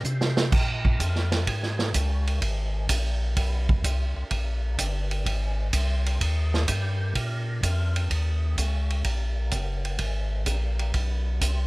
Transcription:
0.04 tonewheel organ C3, hi-hat pedal
0.21 snare
0.37 snare
0.52 tonewheel organ A#2, kick, crash
0.85 kick
1.00 tonewheel organ F2, kick, hi-hat pedal, ride
1.15 snare
1.31 snare, ride
1.47 tonewheel organ G#2, kick, ride
1.63 snare
1.79 snare
1.94 tonewheel organ C#2, kick, hi-hat pedal, ride
2.27 ride
2.41 tonewheel organ G#1, kick, ride
2.89 tonewheel organ A#1, kick, hi-hat pedal, ride
3.37 tonewheel organ B1, kick, ride
3.69 kick
3.84 tonewheel organ C2, kick, hi-hat pedal, ride
4.17 tonewheel organ C2
4.31 tonewheel organ A#1, kick, ride
4.78 tonewheel organ G1, kick, hi-hat pedal, ride
5.11 ride
5.25 tonewheel organ G#1, kick, ride
5.73 tonewheel organ C2, kick, hi-hat pedal, ride
6.06 ride
6.21 tonewheel organ D#2, kick, ride
6.54 snare
6.68 tonewheel organ G2, kick, hi-hat pedal, ride
7.15 tonewheel organ A#2, kick, ride
7.63 tonewheel organ F2, kick, hi-hat pedal, ride
7.96 ride
8.10 tonewheel organ D#2, kick, ride
8.58 tonewheel organ C#2, kick, hi-hat pedal, ride
8.90 ride
9.04 tonewheel organ A#1, kick, ride
9.51 tonewheel organ F#1, kick, hi-hat pedal, ride
9.85 ride
9.99 tonewheel organ G#1, kick, ride
10.46 tonewheel organ A#1, kick, hi-hat pedal, ride
10.79 ride
10.94 tonewheel organ B1, kick, ride
11.41 tonewheel organ C2, kick, hi-hat pedal, ride

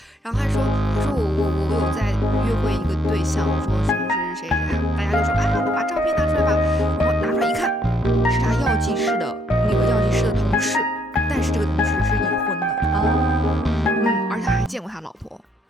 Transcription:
0.33 fingered electric bass G#1
0.54 steel pan C4 D#4 G#4
0.65 steel pan C4 D#4 G#4
0.96 steel pan C4 D#4 G#4
1.17 fingered electric bass D#2
1.38 steel pan C4 D#4 G#4
1.69 steel pan C4 D#4 G#4
1.79 steel pan C4 D#4 G#4
2.01 fingered electric bass G#1
2.21 steel pan C4 D#4 G#4
2.33 steel pan C4 D#4 G#4
2.63 steel pan C4 D#4 G#4
2.84 fingered electric bass D#2
3.04 steel pan C4 D#4 G#4
3.36 steel pan C4 D#4 G#4
3.46 steel pan C4 D#4 G#4
3.68 fingered electric bass G#1
3.88 steel pan C4 D#4 G#4 G#5
3.99 steel pan C4 D#4 G#4
4.10 steel pan A#5
4.51 fingered electric bass D#2, steel pan G#5
4.71 fingered electric bass D#2, steel pan C4 D#4 G#4
4.82 steel pan C4 D#4 G#4
5.12 steel pan C4 D#4 G#4 F5
5.22 steel pan F5
5.28 steel pan F5
5.34 fingered electric bass G#1, steel pan F5
5.44 steel pan F5
5.52 steel pan C4 D#4 G#4 F5
5.60 steel pan F5
5.66 steel pan C4 D#4 G#4 F5
5.74 steel pan F5
5.80 steel pan F5
5.96 steel pan D#5
6.05 steel pan D#5
6.13 steel pan D#5
6.18 fingered electric bass D#2, steel pan D#5
6.28 steel pan D#5
6.36 fingered electric bass D#2, steel pan C4 D#4 G#4 D#5
6.42 steel pan D#5
6.49 steel pan C4 D#4 G#4 D#5
6.57 steel pan D#5
6.65 steel pan D#5
6.79 steel pan C4 D#4 G#4
7.00 fingered electric bass D#2, steel pan D#5
7.21 steel pan A#3 D#4 G4
7.32 steel pan A#3 D#4 G4
7.42 steel pan F5
7.63 steel pan G5
7.84 fingered electric bass A#1
8.04 fingered electric bass A#1, steel pan A#3 D#4 G4
8.15 steel pan A#3 D#4 G4
8.25 steel pan A#5
8.45 steel pan A#3 D#4 A#4
8.66 fingered electric bass D#2, steel pan G5
8.87 steel pan A#3 D#4 G4
8.99 steel pan A#3 D#4 G4
9.07 steel pan F5
9.50 fingered electric bass A#1, steel pan D#5
9.59 steel pan D#5
9.66 steel pan D#5
9.71 fingered electric bass A#1, steel pan A#3 D#4 G4 D#5
9.81 steel pan A#3 D#4 G4 D#5
9.87 steel pan D#5
9.95 steel pan D#5
10.12 steel pan A#3 D#4 G4
10.34 fingered electric bass G#1
10.53 steel pan C4 D#4 G#4 G#5
10.65 steel pan C4 D#4 G#4
10.75 steel pan A#5
11.16 fingered electric bass D#2, steel pan G#5
11.37 fingered electric bass D#2, steel pan C4 D#4 G#4
11.48 steel pan C4 D#4 G#4
11.78 steel pan C4 D#4 G#4 G#5
11.87 steel pan G#5
11.94 steel pan G#5
11.99 fingered electric bass G#1, steel pan G#5
12.10 steel pan G#5
12.17 steel pan C4 D#4 G#4 G#5
12.25 steel pan G#5
12.31 steel pan C4 D#4 G#4 G#5
12.40 steel pan G#5
12.47 steel pan G#5
12.62 steel pan G5
12.71 steel pan G5
12.78 steel pan G5
12.82 fingered electric bass D#2, steel pan G5
12.93 steel pan G5
12.99 fingered electric bass D#2, steel pan C4 D#4 G#4 G5
13.07 steel pan G5
13.13 steel pan C4 D#4 G#4 G5
13.21 steel pan G5
13.29 steel pan G5
13.44 steel pan C4 D#4 G#4
13.65 fingered electric bass D#2
13.85 steel pan A#3 D#4 G4 G#5
13.96 steel pan A#3 D#4 G4
14.06 steel pan A#5
14.47 fingered electric bass A#1, steel pan G5

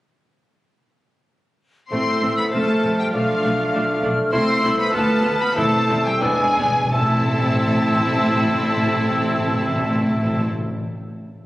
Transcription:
1.91 double bass section A1, bassoon A3, viola section A3 C4, french horn section A3 E4, cello section C4, clarinet C5, violin section C5 C6, flute section E6
2.22 double bass section A1, viola section A3 C4
2.37 cello section B3, violin section B4 B5
2.51 double bass section F1, bassoon A3, viola section A3 C4, cello section A3, french horn section F4, violin section A4 A5, clarinet C5, flute section F6
2.83 double bass section F1, viola section A3 C4
2.98 cello section G3, violin section G4 G5
3.12 double bass section B1, cello section F3, bassoon A3, viola section A3 D4, french horn section D4, violin section F4 F5, clarinet D5, flute section F6
3.44 double bass section B1, viola section A3 D4
3.73 double bass section B1, viola section A3 D4
4.03 double bass section B1, viola section A3 D4
4.32 double bass section C2, viola section A3 E4, bassoon A3, french horn section A3 E4, cello section C4, clarinet C5, violin section C5 C6, flute section E6
4.63 double bass section C2, viola section A3 E4
4.78 cello section B3, violin section B4 B5
4.93 double bass section D2, cello section A3, viola section B3 F4, bassoon B3, french horn section B3 F4, violin section A4 A5, clarinet B4, flute section F6
5.23 double bass section D2, viola section B3 F4
5.40 cello section B3, violin section B4 B5
5.54 double bass section E2, timpani E2, bassoon A3, cello section A3, viola section C4 E4, french horn section C4 E4, violin section A4 A5, clarinet C5, flute section E6
5.88 double bass section E2, viola section C4 E4
6.05 cello section G3, violin section G4 G5
6.21 double bass section E2, timpani E2, cello section G#3, bassoon B3, viola section B3 D4, french horn section B3 D4, violin section G#4 G#5, clarinet D5, flute section E6
6.30 timpani E2
6.39 timpani E2
6.47 timpani E2
6.57 timpani E2, double bass section E2, viola section B3 D4
6.66 timpani E2
6.75 timpani E2
6.83 timpani E2
6.92 double bass section A1, timpani A2, cello section A3, french horn section C4 E4, bassoon C4, viola section C4 E4, violin section A4 A5, clarinet E5, flute section E6
7.00 timpani A2
7.07 timpani A2
7.14 timpani A2
7.21 timpani A2
7.28 timpani A2
7.36 timpani A2
7.42 timpani A2
7.50 timpani A2
7.57 timpani A2
7.65 timpani A2
7.71 timpani A2
7.79 timpani A2
7.86 timpani A2
7.93 timpani A2
8.01 timpani A2
8.08 timpani A2
8.15 timpani A2
8.22 timpani A2
8.29 timpani A2
8.35 timpani A2
8.42 timpani A2
8.49 timpani A2
8.56 timpani A2
8.63 timpani A2
8.70 timpani A2
8.77 timpani A2
8.83 timpani A2
8.91 timpani A2
8.98 timpani A2
9.05 timpani A2
9.12 timpani A2
9.19 timpani A2
9.26 timpani A2
9.33 timpani A2
9.40 timpani A2
9.47 timpani A2
9.55 timpani A2
9.62 timpani A2
9.68 timpani A2
9.75 timpani A2
9.82 timpani A2
9.89 timpani A2
9.96 timpani A2
10.03 timpani A2
10.10 timpani A2
10.17 timpani A2
10.24 timpani A2
10.31 timpani A2
10.38 timpani A2
10.45 timpani A2
10.52 timpani A2
10.58 timpani A2
10.65 timpani A2

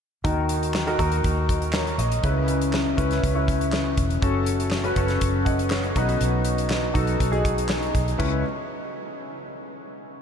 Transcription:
0.24 fingered electric bass D#2, grand piano D#3 D#4 F#4 A#4, kick, closed hi-hat
0.49 closed hi-hat
0.63 closed hi-hat
0.74 snare, clap
0.86 grand piano D#4 F#4 A#4, closed hi-hat
0.98 fingered electric bass D#2, grand piano D#4 F#4 A#4, kick, closed hi-hat
1.12 closed hi-hat
1.24 fingered electric bass D#2, kick, closed hi-hat
1.49 kick, closed hi-hat
1.62 closed hi-hat
1.73 grand piano A#4 C#5, snare, clap
1.87 closed hi-hat
1.98 fingered electric bass A#1, grand piano D#5, closed hi-hat
2.12 closed hi-hat
2.24 fingered electric bass C#2, grand piano C#3 C#4 E4 B4, kick, closed hi-hat
2.48 closed hi-hat
2.62 closed hi-hat
2.73 snare, clap
2.97 fingered electric bass C#2, grand piano C#4 E4 B4, kick, closed hi-hat
3.11 snare, closed hi-hat
3.24 fingered electric bass C#2, kick, closed hi-hat
3.35 grand piano C#4 E4 B4
3.48 kick, closed hi-hat
3.61 closed hi-hat
3.72 snare, clap
3.97 fingered electric bass E1, kick, closed hi-hat
4.10 closed hi-hat
4.22 fingered electric bass F#1, grand piano C#4 F#4 A4, kick, closed hi-hat
4.46 closed hi-hat
4.60 closed hi-hat
4.71 snare, clap
4.84 grand piano C#4 F#4 B4, closed hi-hat
4.96 fingered electric bass F#1, grand piano C#4 F#4 A4, kick, closed hi-hat
5.08 snare, closed hi-hat
5.21 fingered electric bass F#1, kick, closed hi-hat
5.45 grand piano D#5 F#5, kick, closed hi-hat
5.59 closed hi-hat
5.70 grand piano A4 C#5, snare, clap
5.84 closed hi-hat
5.96 fingered electric bass B1, grand piano B2 D#4 F#4 B4, kick, closed hi-hat
6.09 closed hi-hat
6.21 fingered electric bass B1, closed hi-hat
6.45 closed hi-hat
6.58 closed hi-hat
6.70 snare, clap
6.94 fingered electric bass B1, grand piano D#4 F#4 A4, kick, closed hi-hat
7.07 closed hi-hat
7.20 fingered electric bass B1, kick, closed hi-hat
7.32 grand piano D#4 F#4 G#4, closed hi-hat
7.45 kick, closed hi-hat
7.58 closed hi-hat
7.69 snare, clap
7.83 closed hi-hat
7.95 fingered electric bass B1, kick, closed hi-hat
8.08 closed hi-hat
8.18 grand piano C#2 C#4 E4 B4, fingered electric bass C#2, kick, crash

